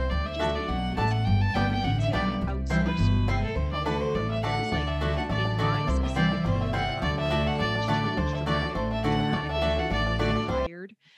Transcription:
Already playing: steel-string acoustic guitar C3, fiddle C5
0.10 upright bass D2, steel-string acoustic guitar D3, fiddle D5
0.26 fiddle E5
0.39 steel-string acoustic guitar D3 A3 D4 F#4, mandolin A3 F#4 D5 A5, five-string banjo A3 D4
0.55 steel-string acoustic guitar D4 F#4, fiddle D5
0.68 upright bass B1, steel-string acoustic guitar B2, fiddle F#5
0.96 upright bass A1, steel-string acoustic guitar A2, mandolin A3 F#4 D5 A5, five-string banjo A3 D4, fiddle A5
1.12 fiddle F#5
1.25 upright bass G1, steel-string acoustic guitar G2, fiddle G5
1.41 fiddle A5
1.55 upright bass G1, steel-string acoustic guitar D3 G3 B3 G4, five-string banjo G3 B3 D4, mandolin B3 G4 D5 G5, fiddle G5
1.71 steel-string acoustic guitar B3 G4, fiddle G5
1.84 upright bass A1, steel-string acoustic guitar D3, fiddle F#5
2.00 fiddle E5
2.12 upright bass B1, steel-string acoustic guitar D3 G3 B3 G4, five-string banjo G3 B3 D4, mandolin B3 G4 D5 G5, fiddle D5
2.41 upright bass C2, steel-string acoustic guitar C3
2.70 steel-string acoustic guitar E3 G3 C4 E4, five-string banjo G3 C4 E4, mandolin C4 E4 C5 G5
2.86 steel-string acoustic guitar C4 E4, fiddle B4
2.99 upright bass G1, steel-string acoustic guitar B2
3.28 steel-string acoustic guitar C3, five-string banjo G3 C4 E4, mandolin C4 E4 C5 G5
3.43 fiddle A4
3.56 upright bass D2, steel-string acoustic guitar D3, fiddle C5
3.73 fiddle D5
3.86 steel-string acoustic guitar D3 A3 D4 F#4, mandolin A3 F#4 D5 A5, five-string banjo A3 D4, fiddle B4
4.01 fiddle C5
4.14 upright bass A1, steel-string acoustic guitar A2, fiddle D5
4.31 fiddle E5
4.43 steel-string acoustic guitar D3 A3 D4 F#4, mandolin A3 F#4 D5 A5, five-string banjo A3 D4, fiddle F#5
4.59 steel-string acoustic guitar D4 F#4
4.72 upright bass D2, steel-string acoustic guitar D3, five-string banjo D4, fiddle D5
4.88 five-string banjo D4, fiddle E5
5.01 steel-string acoustic guitar D3 A3 D4 F#4, mandolin A3 F#4 D5 A5, five-string banjo A3
5.17 five-string banjo D4, steel-string acoustic guitar D4 F#4, fiddle F#5
5.29 upright bass A1, steel-string acoustic guitar E3, five-string banjo A3, fiddle D5
5.45 five-string banjo D4
5.58 steel-string acoustic guitar D3, five-string banjo A3, mandolin A3 F#4 D5 A5, fiddle D5
5.74 five-string banjo D4
5.87 upright bass C2, steel-string acoustic guitar C3, five-string banjo E4, fiddle C5
6.03 five-string banjo C4, fiddle E5
6.16 steel-string acoustic guitar E3 G3 C4 E4, five-string banjo G3, mandolin C4 E4 C5 G5, fiddle D5
6.32 steel-string acoustic guitar C4 E4, five-string banjo E4
6.45 upright bass G1, steel-string acoustic guitar B2, five-string banjo G3, fiddle C5
6.61 five-string banjo C4, fiddle E5
6.73 steel-string acoustic guitar C3, five-string banjo G3, mandolin C4 E4 C5 G5, fiddle F#5
6.89 five-string banjo E4
7.02 upright bass D2, steel-string acoustic guitar D3, five-string banjo A3, fiddle D5
7.18 five-string banjo D4, fiddle E5
7.30 steel-string acoustic guitar D3 A3 D4 F#4, mandolin A3 F#4 D5 A5, five-string banjo D4
7.46 five-string banjo A3, fiddle F#5
7.59 upright bass A1, steel-string acoustic guitar A2, five-string banjo D4, fiddle D5
7.75 five-string banjo D4
7.88 steel-string acoustic guitar D3 A3 D4 F#4, mandolin A3 F#4 D5 A5, five-string banjo A3, fiddle D5
8.04 five-string banjo D4, steel-string acoustic guitar D4 F#4
8.17 upright bass D2, steel-string acoustic guitar D3, five-string banjo D4, fiddle C5
8.33 five-string banjo D4, fiddle E5
8.46 steel-string acoustic guitar D3 A3 D4 F#4, five-string banjo A3, mandolin A3 F#4 D5 A5, fiddle D5
8.62 five-string banjo D4, steel-string acoustic guitar D4 F#4
8.75 upright bass A1, steel-string acoustic guitar A2, five-string banjo A3, fiddle C5
8.91 five-string banjo D4, fiddle E5
9.04 steel-string acoustic guitar D3 A3 D4 F#4, mandolin A3 F#4 D5 A5, five-string banjo A3, fiddle F#5
9.20 five-string banjo D4
9.33 upright bass D2, steel-string acoustic guitar D3, five-string banjo A3, fiddle D5
9.49 five-string banjo D4, fiddle E5
9.61 steel-string acoustic guitar D3 A3 D4 F#4, mandolin A3 F#4 D5 A5, five-string banjo D4
9.77 five-string banjo D4, steel-string acoustic guitar D4 F#4, fiddle F#5
9.90 upright bass A1, steel-string acoustic guitar A2, five-string banjo D4, fiddle D5
10.06 five-string banjo D4
10.19 steel-string acoustic guitar D3 A3 D4 F#4, mandolin A3 F#4 D5 A5, five-string banjo D4, fiddle D5
10.36 five-string banjo D4, steel-string acoustic guitar D4 F#4
10.48 upright bass C2, steel-string acoustic guitar C3, five-string banjo G3, fiddle C5

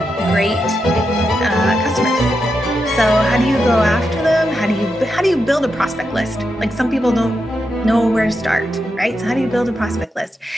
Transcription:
Already playing: viola section E5
0.07 double bass section E2, violin section G4 E5
0.17 double bass section F2, cello section F3, violin section A4 D5 F5
0.28 double bass section F2, violin section G4 C5
0.40 double bass section F2, violin section A4 D5
0.51 double bass section F2, violin section A4 D5
0.62 double bass section F2, cello section A3, violin section G4 C5 A5
0.84 double bass section E2, cello section G#3, violin section B4 E5 G#5
0.95 double bass section E2, violin section A4 D5
1.07 double bass section E2, cello section G#3, violin section B4 E5 G#5
1.17 double bass section E2, violin section B4 E5
1.29 double bass section E2, cello section B3, violin section A4 D5 B5
1.41 double bass section E2, violin section B4 E5
1.51 double bass section F2, cello section A3, violin section A4 C5 A5, viola section C5
1.63 double bass section F2, violin section G4 B4
1.73 double bass section F2, violin section A4 C5
1.84 double bass section F2, violin section A4 C5
1.96 double bass section F2, cello section C4, violin section G4 B4 C6
2.18 double bass section B1, cello section B3, violin section A4 D5 B5, viola section D5
2.30 double bass section B1, violin section G4 C5
2.41 double bass section B1, cello section B3, violin section A4 D5 B5
2.53 double bass section B1, violin section A4 D5
2.64 double bass section B1, cello section D4, violin section G4 C5 D6
2.75 double bass section B1, violin section A4 D5
2.86 double bass section B1, cello section C#4, violin section A4 D#5 C#6, viola section C#5
3.09 cello section B3, violin section B5
3.22 violin section F#4
3.32 cello section A3, violin section A5
3.55 double bass section E2, cello section G#3, violin section F4 D5 G#5, viola section B4
3.78 cello section E3, violin section E5
4.02 cello section F3, violin section F5
4.25 double bass section A1, cello section E3, violin section E4 C5 E5, viola section C5
5.60 cello section F3
5.65 double bass section E1, cello section E3, viola section C4, violin section E4
6.11 double bass section A1, violin section A3, cello section A3
6.34 double bass section G#1, violin section G#3, cello section G#3, viola section E4
6.56 double bass section G#1, violin section G#3, cello section G#3
6.80 double bass section A1, violin section A3, cello section A3
7.02 double bass section B1, violin section B3, cello section B3
7.25 double bass section A1, violin section A3, cello section A3
7.47 double bass section C2, violin section C4, cello section C4
7.69 double bass section B1, cello section B3, violin section B3, viola section E4
7.93 double bass section A1, cello section A3, violin section A3
8.15 double bass section E1, cello section E3, violin section E4
8.38 double bass section E2, cello section E3, viola section G4
8.60 cello section F3, violin section G4 B4 E5
8.82 cello section G3, violin section G4 B4 E5
9.06 double bass section B1, cello section F#3, viola section F#4
9.28 cello section F#3, violin section A4 B4 D#5
9.50 cello section G3, violin section A4 B4 D#5
9.73 double bass section E2, cello section A3, viola section E4
9.95 cello section G3, violin section G4 B4 E5

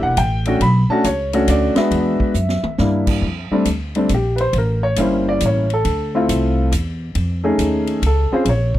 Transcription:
Already playing: upright piano A#3 D4 E4 G4
0.02 upright bass E1, upright piano F#5
0.17 upright bass A1, upright piano G5, kick, hi-hat pedal, ride
0.45 upright piano A3 C#4 D4 F#4, ride
0.60 upright bass B1, upright piano B5, kick, ride
0.89 upright piano A3 C#4 D4 F#4 A5, muted upright bass stroke
1.04 upright bass C#2, upright piano C#5, kick, hi-hat pedal, ride
1.33 upright piano A3 C#4 D4 F#4, ride
1.48 upright bass D2, upright piano D5, kick, hi-hat pedal, ride
1.75 upright piano G#3 B3 D4 F#4 E5, muted upright bass stroke, snare, ride
1.91 upright bass E2, kick, ride
2.19 muted upright bass stroke, kick
2.34 upright bass F#2, hi-hat pedal
2.49 snare
2.63 muted upright bass stroke, mid tom
2.78 upright bass G2, upright piano G3 A#3 D4 E4, snare
3.07 kick, crash
3.22 upright bass F2, kick
3.51 upright piano G3 A3 C4 D4, muted upright bass stroke
3.65 upright bass D2, kick, hi-hat pedal, ride
3.95 upright piano G3 A3 C4 D4, ride
4.09 upright bass A#1, kick, hi-hat pedal, ride
4.14 upright piano G4
4.36 upright piano B4, ride
4.41 upright piano C5
4.53 upright bass A1, kick, ride
4.58 upright piano A#4
4.83 upright piano C#5
4.96 upright bass G1, upright piano G3 A#3 C#4 E4, kick, hi-hat pedal, ride
5.01 upright piano C5
5.29 upright piano D5
5.40 upright bass A1, kick, hi-hat pedal, ride
5.46 upright piano C#5
5.70 upright piano A4, ride
5.85 upright bass D2, kick, ride
6.15 upright piano A3 C4 E4 F4
6.29 upright bass C2, kick, hi-hat pedal, ride
6.72 upright bass E2, kick, hi-hat pedal, ride
7.15 upright bass F2, kick, ride
7.44 upright piano A3 C#4 D#4 G#4
7.58 upright bass D#2, kick, hi-hat pedal, ride
7.87 ride
8.02 upright bass C#2, kick, ride
8.06 upright piano A4
8.31 upright piano C4 C#4 F4 G#4 C5, muted upright bass stroke
8.44 upright bass A#1, upright piano C5, kick, ride
8.49 upright piano C#5
8.74 kick

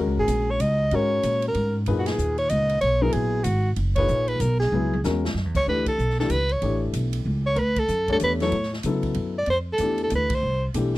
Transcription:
Already playing: upright piano G#3 C#4 A#4
0.00 upright piano F#4
0.07 upright bass C#2
0.18 upright bass G#1, soprano saxophone G#4
0.28 upright bass A#1, hi-hat pedal, ride
0.51 soprano saxophone C#5
0.60 upright bass C#2, soprano saxophone D#5, hi-hat pedal, ride
0.91 upright bass G#2, upright piano G#3 C#4 F#4 A#4, ride
0.95 soprano saxophone C#5
1.23 upright bass A#2, hi-hat pedal, ride
1.42 ride
1.48 soprano saxophone A#4
1.54 upright bass G#2, ride
1.86 upright bass F#2, upright piano A#2 D#4 G#4 B4, ride
1.99 soprano saxophone F#4
2.06 soprano saxophone G#4, snare, ride
2.18 upright bass D#2, hi-hat pedal
2.38 soprano saxophone C#5, ride
2.49 upright bass C#2, soprano saxophone D#5, hi-hat pedal, ride
2.69 ride
2.81 upright bass B1, soprano saxophone C#5, ride
3.02 upright piano F#3 B3 E4 G#4, soprano saxophone A#4
3.12 upright bass A#1, soprano saxophone G#4, ride
3.44 upright bass G#1, soprano saxophone F#4, hi-hat pedal, ride
3.76 upright bass F#1, ride
3.96 upright piano A#2 D#4 G#4 B4, soprano saxophone C#5, kick, ride
4.08 upright bass A#1, hi-hat pedal
4.28 soprano saxophone B4, ride
4.40 upright bass B1, soprano saxophone A#4, hi-hat pedal, ride
4.60 soprano saxophone G#4, snare
4.72 upright bass C#2, upright piano F#3 B3 E4 G#4, high tom
4.93 high tom
5.04 upright bass E2, upright piano G#3 C#4 F#4 A#4, snare, hi-hat pedal
5.25 snare
5.34 upright bass F#2, snare
5.45 upright bass E2
5.55 upright bass C#2, soprano saxophone C#5, kick, crash
5.66 upright bass D2, upright piano E3 A3 D4 G4, soprano saxophone B4
5.86 soprano saxophone A4, kick, ride
5.98 upright bass B1, hi-hat pedal
6.10 snare
6.19 upright piano E3 A3 D4 G4, soprano saxophone A4, snare
6.30 upright bass C#2, soprano saxophone B4, hi-hat pedal, ride
6.49 soprano saxophone C#5, ride
6.62 upright bass A1, upright piano E3 A3 D4 G4, ride
6.93 upright bass B1, hi-hat pedal, ride
7.13 ride
7.25 upright bass C#2
7.46 soprano saxophone C#5
7.56 upright bass D2, soprano saxophone A#4 B4, ride
7.76 soprano saxophone A4, kick, ride
7.88 upright bass F#2, hi-hat pedal
8.08 upright piano A3 D4 G4 C#5, kick, ride
8.13 soprano saxophone A4
8.20 upright bass E2, hi-hat pedal, ride
8.24 soprano saxophone B4
8.40 upright piano F#3 B3 E4 A4, soprano saxophone C#5, snare, ride
8.52 upright bass A2, ride
8.63 snare
8.73 snare
8.83 upright bass C#3, upright piano F#3 B3 E4 A4, hi-hat pedal, ride
9.03 kick, ride
9.14 upright bass F#2, ride
9.38 soprano saxophone D5
9.46 upright bass F2, ride
9.50 soprano saxophone C5
9.73 soprano saxophone A4
9.78 upright bass E2, upright piano E3 A3 D4 G4, hi-hat pedal, ride
9.98 ride
10.04 soprano saxophone A4
10.10 upright bass D2, hi-hat pedal, ride
10.16 soprano saxophone B4
10.30 kick, ride
10.35 soprano saxophone C5
10.43 upright bass C2
10.74 upright bass B1, upright piano E3 A3 D4 G4, hi-hat pedal, ride
10.94 snare

